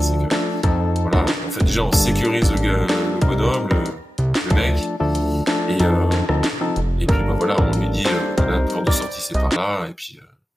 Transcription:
Already playing: D2 F3 A3 D4 A4
0.31 F3 A3 D4 A4, snare, closed hi-hat
0.63 F2 F3 C4 D#4 A4, kick, closed hi-hat
0.96 closed hi-hat
1.12 D2 F3 C4 D#4 A4, kick, cross-stick
1.28 snare, closed hi-hat
1.60 F1, kick, closed hi-hat
1.92 G1 G3 A#3 D4 A4, kick, closed hi-hat
2.25 closed hi-hat
2.42 A1 G3 A#3 D4 A4, kick
2.57 closed hi-hat
2.89 G3 A#3 D4 A4, snare, closed hi-hat
3.21 C2 G3 C4 D#4 A#4, kick, closed hi-hat
3.54 closed hi-hat
3.71 G3 C4 D#4 A#4, kick, cross-stick
3.86 closed hi-hat
4.18 C2, closed hi-hat
4.35 snare
4.50 D2 F3 A3 D4 A4, kick, closed hi-hat
4.83 closed hi-hat
5.00 D2 F3 A3 D4 A4
5.15 closed hi-hat
5.47 F3 A3 D4 A4, snare, closed hi-hat
5.79 F2 F3 C4 D#4 A4, closed hi-hat
6.12 snare, closed hi-hat
6.29 D2 F3 C4 D#4 A4, cross-stick
6.44 snare, closed hi-hat
6.61 F3 C4 D#4 A4
6.76 F1, closed hi-hat
7.08 G1 G3 A#3 D4 A4 A#4, kick, closed hi-hat
7.41 A4, closed hi-hat
7.57 A1 G3 A#3 D4 A4 A#4, kick
7.73 closed hi-hat
8.05 G3 A#3 D4 A4 C5, snare, closed hi-hat
8.37 C2 G3 C4 D#4 A#4 C5, kick, closed hi-hat
8.70 closed hi-hat
8.86 G3 C4 D#4 A#4 D5, kick, cross-stick
9.02 closed hi-hat
9.34 C2 D#5, closed hi-hat
9.52 snare

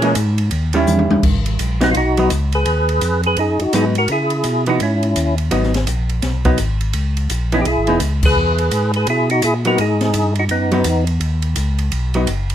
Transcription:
Already playing: A#2 C#4 G#4 A#4 C#5
0.02 E3 G#3 C#4, ride
0.15 G#2, hi-hat pedal, ride
0.38 ride
0.51 D#2, ride
0.73 D#3 G3 C#4 E4, ride
0.87 E2, hi-hat pedal, high tom
0.99 high tom
1.10 E2, high tom
1.23 G#1, kick, crash
1.46 ride
1.59 A#1, hi-hat pedal, ride
1.81 F#3 B3 D#4, snare, ride
1.91 B1 F4, ride
1.97 D#4 F#4
2.17 F#3 B3 D#4, ride
2.30 C#2, hi-hat pedal, ride
2.52 G#4 B4, ride
2.65 D#2, ride
2.89 ride
3.01 F2, hi-hat pedal, ride
3.23 G#4 B4, ride
3.37 F#2 D#4 G#4, ride
3.60 F#2 D#4 F#4, ride
3.73 G#2 F#3 B3 D#4 G#4, hi-hat pedal, ride
3.95 F#4 A#4, ride
4.08 C#3 E4, ride
4.12 G#4
4.30 ride
4.44 B2, hi-hat pedal, ride
4.66 E3 B3 D#4 F#4, ride
4.80 G#2 C#4 E4, ride
5.03 ride
5.16 D#2, hi-hat pedal, ride
5.38 ride
5.51 G#1 F#3 B3 D#4, ride
5.63 snare
5.74 snare, ride
5.87 A#1, hi-hat pedal, ride
6.09 ride
6.22 B1, snare, ride
6.45 F#3 B3 D#4, kick, ride
6.58 G#1, hi-hat pedal, ride
6.81 ride
6.93 C#2, ride
7.17 ride
7.30 A#1, hi-hat pedal, ride
7.52 E3 B3 C#4 D#4 E4, ride
7.61 G4, ride
7.66 B1 E4 G#4
7.78 G#1
7.87 E1 E3 B3 D#4, ride
8.00 C#2, hi-hat pedal, ride
8.23 G#4 B4, kick, crash
8.36 E2
8.58 ride
8.71 G#2, hi-hat pedal, ride
8.94 G#4 B4, ride
9.07 B2 E4 G#4, ride
9.30 D#4 F#4, ride
9.42 A#2 E4 G#4, hi-hat pedal, ride
9.65 F#3 B3 D#4 F#4 A#4, ride
9.78 G#2 D#4 G#4, ride
10.01 snare, ride
10.14 G2, hi-hat pedal, ride
10.35 D#4, ride
10.40 F#4
10.49 F#2 B3 D#4, ride
10.71 F#3 B3 D#4, ride
10.84 E2, hi-hat pedal, ride
11.07 ride
11.20 D#2, ride
11.42 ride
11.56 C#2, hi-hat pedal, ride
11.79 ride
11.92 B1, ride
12.14 F#3 B3 D#4, ride
12.27 F#1, hi-hat pedal, ride
12.50 ride

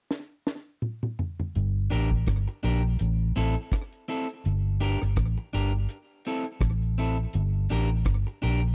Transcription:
0.11 snare
0.47 snare
0.82 mid tom
1.03 mid tom
1.19 floor tom
1.40 floor tom
1.55 G1, closed hi-hat
1.90 A1 D4 G4 A#4, closed hi-hat
2.11 kick
2.26 G1, kick, cross-stick, closed hi-hat
2.47 muted clean electric guitar stroke, closed hi-hat
2.63 A#1 D4 G4 A#4, open hi-hat
2.83 closed hi-hat
2.99 A1, closed hi-hat
3.36 A1 C4 E4 A4, closed hi-hat
3.56 closed hi-hat
3.72 kick, cross-stick, closed hi-hat
3.93 closed hi-hat
4.08 C4 E4 A4, closed hi-hat
4.29 closed hi-hat
4.45 G1, closed hi-hat
4.80 D4 G4 A#4, closed hi-hat
5.02 G1, cross-stick
5.16 A1, kick, cross-stick, closed hi-hat
5.37 muted clean electric guitar stroke, closed hi-hat
5.53 G1 D4 G4 A#4, closed hi-hat
5.73 closed hi-hat
5.89 closed hi-hat
6.25 C4 E4 A4, closed hi-hat
6.44 closed hi-hat
6.60 A1, kick, cross-stick, closed hi-hat
6.82 closed hi-hat
6.97 C4 E4 A4, closed hi-hat
7.17 closed hi-hat
7.33 G1, closed hi-hat
7.69 A1 D4 G4 A#4, closed hi-hat
8.05 G1, kick, cross-stick, closed hi-hat
8.26 muted clean electric guitar stroke, closed hi-hat
8.42 A#1 D4 G4 A#4, closed hi-hat
8.62 closed hi-hat

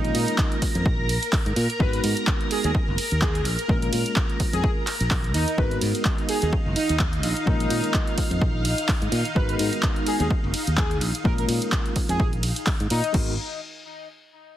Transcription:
Already playing: G#3 A#3 C#4 D#4 F4 A#4 A#5
0.05 closed hi-hat
0.15 A#2, open hi-hat, ride
0.28 closed hi-hat
0.38 kick, clap
0.52 closed hi-hat
0.62 kick, open hi-hat, ride
0.75 F2, closed hi-hat
0.86 A#1, kick
1.09 open hi-hat, ride
1.23 closed hi-hat
1.33 kick, clap, open hi-hat
1.46 G#2, closed hi-hat
1.56 A#2, open hi-hat, ride
1.70 closed hi-hat
1.79 G#1 G#3 B3 D#4 F#4 A#4 B4, kick
1.93 closed hi-hat
2.04 G#2, open hi-hat, ride
2.17 closed hi-hat
2.27 kick, clap
2.41 closed hi-hat
2.51 G#4, open hi-hat, ride
2.64 D#2 G#4, closed hi-hat
2.75 kick
2.88 F#1
2.98 open hi-hat, ride
3.11 D#2, closed hi-hat
3.22 G#4, kick, clap
3.35 closed hi-hat
3.45 A#1, open hi-hat, ride
3.59 closed hi-hat
3.68 A#1 G#3 A#3 C#4 F4 A#4, kick
3.82 A#4, closed hi-hat
3.93 A#2, open hi-hat, ride
4.06 closed hi-hat
4.16 kick, clap
4.30 closed hi-hat
4.40 kick, open hi-hat, ride
4.53 F2 G#4, closed hi-hat
4.64 kick
4.87 clap, open hi-hat, ride
5.00 A#1, closed hi-hat
5.11 kick, clap, open hi-hat
5.24 closed hi-hat
5.34 D#2 D#4, open hi-hat, ride
5.48 closed hi-hat
5.57 G#1 G#3 B3 D#4 F#4 A#4 B4 F5, kick
5.71 closed hi-hat
5.81 G#2, open hi-hat, ride
5.95 closed hi-hat
6.05 kick, clap
6.18 closed hi-hat
6.29 G#4, open hi-hat, ride
6.42 D#2 G#4, closed hi-hat
6.53 muted fingered electric bass stroke, kick
6.66 F#1
6.76 D#4, open hi-hat, ride
6.89 D#2, closed hi-hat
6.99 kick, clap
7.13 closed hi-hat
7.23 A#1, open hi-hat, ride
7.37 closed hi-hat
7.46 A#1 G#3 A#3 C#4 D#4 F4 A#4, kick
7.60 closed hi-hat
7.70 A#2, open hi-hat, ride
7.84 closed hi-hat
7.94 kick, clap
8.07 closed hi-hat
8.18 kick, open hi-hat, ride
8.31 F2, closed hi-hat
8.41 A#1, kick
8.65 open hi-hat, ride
8.78 closed hi-hat
8.89 kick, clap, open hi-hat
9.02 G#2, closed hi-hat
9.12 A#2, open hi-hat, ride
9.25 closed hi-hat
9.35 G#1 G#3 B3 D#4 F#4 A#4 B4, kick
9.49 closed hi-hat
9.59 G#2, open hi-hat, ride
9.73 closed hi-hat
9.83 kick, clap
9.96 closed hi-hat
10.06 G#4, open hi-hat, ride
10.20 D#2 G#4, closed hi-hat
10.30 muted fingered electric bass stroke, kick
10.44 F#1
10.54 open hi-hat, ride
10.67 D#2, closed hi-hat
10.77 G#4, kick, clap
10.91 closed hi-hat
11.01 A#1, open hi-hat, ride
11.15 closed hi-hat
11.24 A#1 G#3 A#3 C#4 F4 A#4, kick
11.38 A#4, closed hi-hat
11.48 A#2, open hi-hat, ride
11.62 closed hi-hat
11.72 kick, clap
11.86 closed hi-hat
11.96 kick, open hi-hat, ride
12.09 F2 G#4, closed hi-hat
12.20 A#1, kick
12.33 closed hi-hat
12.43 open hi-hat, ride
12.56 closed hi-hat
12.67 kick, clap, open hi-hat
12.80 G#2, closed hi-hat
12.90 A#2 D#4, open hi-hat, ride
13.04 closed hi-hat
13.13 G#1 G#3 B3 D#4 F#4 A#4, kick, crash

